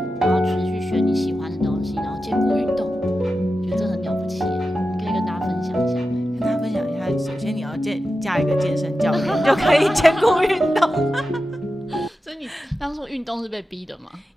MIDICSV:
0, 0, Header, 1, 2, 480
1, 0, Start_track
1, 0, Key_signature, 3, "minor"
1, 0, Tempo, 678733
1, 172, Time_signature, 4, 2, 24, 8
1, 1136, Tempo, 706714
1, 2576, Tempo, 674157
1, 4016, Tempo, 652174
1, 8675, End_track
2, 0, Start_track
2, 0, Title_t, "Felt piano"
2, 0, Program_c, 0, 0
2, 0, Control_c, 0, 64, 127
2, 0, Note_on_c, 0, 49, 64
2, 0, Note_on_c, 0, 59, 47
2, 0, Note_on_c, 0, 61, 51
2, 0, Note_on_c, 0, 65, 53
2, 0, Note_on_c, 0, 77, 94
2, 0, Note_on_c, 0, 80, 100
2, 81, Note_off_c, 0, 59, 0
2, 84, Note_off_c, 0, 61, 0
2, 86, Note_off_c, 0, 65, 0
2, 146, Note_off_c, 0, 49, 0
2, 151, Note_on_c, 0, 78, 103
2, 168, Note_on_c, 0, 69, 85
2, 174, Note_off_c, 0, 77, 0
2, 177, Note_on_c, 0, 42, 67
2, 180, Control_c, 0, 64, 0
2, 184, Note_off_c, 0, 80, 0
2, 310, Control_c, 0, 64, 127
2, 646, Note_on_c, 0, 57, 53
2, 651, Note_on_c, 0, 61, 47
2, 651, Note_on_c, 0, 66, 58
2, 1037, Note_off_c, 0, 57, 0
2, 1040, Note_off_c, 0, 61, 0
2, 1040, Note_off_c, 0, 66, 0
2, 1134, Note_on_c, 0, 37, 68
2, 1382, Note_on_c, 0, 80, 70
2, 1579, Note_off_c, 0, 78, 0
2, 1587, Note_off_c, 0, 69, 0
2, 1604, Note_off_c, 0, 80, 0
2, 1617, Note_on_c, 0, 57, 54
2, 1619, Note_on_c, 0, 61, 47
2, 1622, Note_on_c, 0, 78, 68
2, 1625, Note_on_c, 0, 66, 57
2, 1733, Note_off_c, 0, 78, 0
2, 1742, Note_on_c, 0, 74, 67
2, 1853, Note_off_c, 0, 74, 0
2, 1865, Note_on_c, 0, 73, 72
2, 2006, Note_off_c, 0, 57, 0
2, 2007, Note_off_c, 0, 61, 0
2, 2010, Note_off_c, 0, 66, 0
2, 2074, Note_off_c, 0, 37, 0
2, 2078, Note_off_c, 0, 42, 0
2, 2088, Note_off_c, 0, 73, 0
2, 2098, Note_on_c, 0, 73, 59
2, 2103, Note_on_c, 0, 42, 50
2, 2109, Note_on_c, 0, 69, 40
2, 2110, Control_c, 0, 64, 0
2, 2212, Note_off_c, 0, 73, 0
2, 2220, Note_on_c, 0, 71, 61
2, 2230, Control_c, 0, 64, 127
2, 2345, Note_on_c, 0, 54, 31
2, 2551, Note_off_c, 0, 71, 0
2, 2568, Note_on_c, 0, 73, 66
2, 2580, Note_on_c, 0, 57, 41
2, 2815, Note_on_c, 0, 76, 59
2, 2817, Note_off_c, 0, 54, 0
2, 2824, Note_off_c, 0, 73, 0
2, 2827, Note_on_c, 0, 54, 39
2, 3035, Note_off_c, 0, 42, 0
2, 3038, Note_off_c, 0, 69, 0
2, 3049, Note_off_c, 0, 57, 0
2, 3059, Note_off_c, 0, 54, 0
2, 3060, Note_on_c, 0, 78, 71
2, 3067, Note_off_c, 0, 76, 0
2, 3067, Note_on_c, 0, 69, 46
2, 3072, Control_c, 0, 64, 0
2, 3072, Note_on_c, 0, 42, 49
2, 3178, Control_c, 0, 64, 127
2, 3284, Note_off_c, 0, 78, 0
2, 3306, Note_on_c, 0, 54, 38
2, 3306, Note_on_c, 0, 80, 64
2, 3532, Note_on_c, 0, 81, 74
2, 3547, Note_on_c, 0, 57, 40
2, 3549, Note_off_c, 0, 80, 0
2, 3776, Note_on_c, 0, 78, 66
2, 3780, Note_off_c, 0, 54, 0
2, 3781, Note_off_c, 0, 81, 0
2, 3791, Note_on_c, 0, 54, 45
2, 3991, Note_off_c, 0, 69, 0
2, 3994, Note_off_c, 0, 42, 0
2, 4000, Note_off_c, 0, 78, 0
2, 4007, Note_off_c, 0, 57, 0
2, 4010, Note_on_c, 0, 76, 70
2, 4017, Note_off_c, 0, 54, 0
2, 4019, Note_on_c, 0, 71, 51
2, 4027, Control_c, 0, 64, 0
2, 4030, Note_on_c, 0, 47, 58
2, 4156, Control_c, 0, 64, 127
2, 4277, Note_on_c, 0, 59, 38
2, 4474, Note_off_c, 0, 76, 0
2, 4506, Note_on_c, 0, 76, 75
2, 4518, Note_on_c, 0, 62, 43
2, 4745, Note_off_c, 0, 59, 0
2, 4749, Note_on_c, 0, 74, 66
2, 4755, Note_off_c, 0, 76, 0
2, 4756, Note_on_c, 0, 59, 41
2, 4962, Note_off_c, 0, 71, 0
2, 4967, Note_off_c, 0, 47, 0
2, 4982, Note_off_c, 0, 62, 0
2, 4986, Note_on_c, 0, 73, 57
2, 4987, Note_off_c, 0, 59, 0
2, 4993, Note_on_c, 0, 49, 55
2, 4997, Note_on_c, 0, 67, 43
2, 4998, Note_off_c, 0, 74, 0
2, 5000, Control_c, 0, 64, 0
2, 5109, Control_c, 0, 64, 127
2, 5239, Note_on_c, 0, 57, 44
2, 5475, Note_on_c, 0, 61, 42
2, 5674, Note_off_c, 0, 73, 0
2, 5697, Note_off_c, 0, 57, 0
2, 5708, Note_on_c, 0, 57, 42
2, 5914, Note_off_c, 0, 49, 0
2, 5916, Note_off_c, 0, 67, 0
2, 5930, Note_off_c, 0, 61, 0
2, 5930, Note_on_c, 0, 74, 74
2, 5936, Note_off_c, 0, 57, 0
2, 5945, Note_on_c, 0, 50, 61
2, 5951, Control_c, 0, 64, 0
2, 5951, Note_on_c, 0, 66, 51
2, 6048, Note_on_c, 0, 73, 83
2, 6058, Note_off_c, 0, 74, 0
2, 6081, Control_c, 0, 64, 127
2, 6179, Note_on_c, 0, 62, 40
2, 6385, Note_off_c, 0, 73, 0
2, 6405, Note_on_c, 0, 74, 84
2, 6414, Note_on_c, 0, 57, 49
2, 6637, Note_off_c, 0, 62, 0
2, 6639, Note_on_c, 0, 76, 77
2, 6648, Note_on_c, 0, 62, 48
2, 6655, Note_off_c, 0, 74, 0
2, 6862, Note_off_c, 0, 50, 0
2, 6864, Note_off_c, 0, 66, 0
2, 6865, Note_off_c, 0, 76, 0
2, 6867, Note_on_c, 0, 78, 76
2, 6874, Note_off_c, 0, 57, 0
2, 6879, Note_off_c, 0, 62, 0
2, 6882, Note_on_c, 0, 51, 56
2, 6890, Note_on_c, 0, 75, 59
2, 6899, Control_c, 0, 64, 0
2, 7020, Control_c, 0, 64, 127
2, 7098, Note_off_c, 0, 78, 0
2, 7107, Note_on_c, 0, 80, 72
2, 7123, Note_on_c, 0, 63, 45
2, 7344, Note_on_c, 0, 78, 80
2, 7359, Note_on_c, 0, 66, 52
2, 7366, Note_off_c, 0, 80, 0
2, 7579, Note_off_c, 0, 75, 0
2, 7590, Note_on_c, 0, 75, 74
2, 7593, Note_off_c, 0, 63, 0
2, 7604, Note_on_c, 0, 63, 48
2, 7608, Note_off_c, 0, 78, 0
2, 7823, Note_off_c, 0, 51, 0
2, 7833, Note_on_c, 0, 77, 80
2, 7837, Note_off_c, 0, 66, 0
2, 7844, Note_off_c, 0, 63, 0
2, 7851, Note_on_c, 0, 49, 61
2, 7853, Note_off_c, 0, 75, 0
2, 7854, Note_on_c, 0, 68, 62
2, 7864, Control_c, 0, 64, 0
2, 8011, Control_c, 0, 64, 127
2, 8096, Note_on_c, 0, 65, 40
2, 8334, Note_on_c, 0, 56, 43
2, 8564, Note_on_c, 0, 80, 68
2, 8566, Note_off_c, 0, 65, 0
2, 8577, Note_on_c, 0, 65, 46
2, 8586, Note_off_c, 0, 77, 0
2, 8675, Note_off_c, 0, 49, 0
2, 8675, Note_off_c, 0, 56, 0
2, 8675, Note_off_c, 0, 65, 0
2, 8675, Note_off_c, 0, 68, 0
2, 8675, Note_off_c, 0, 80, 0
2, 8675, End_track
0, 0, End_of_file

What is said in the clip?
然后持续学你喜欢的东西，然后兼顾运动，觉得这很了不起耶！你可以跟大家分享一下吗？跟大家分享一下，首先你要健加一个健身教练，你就可以兼顾运动。所以你当初运动是被逼的吗？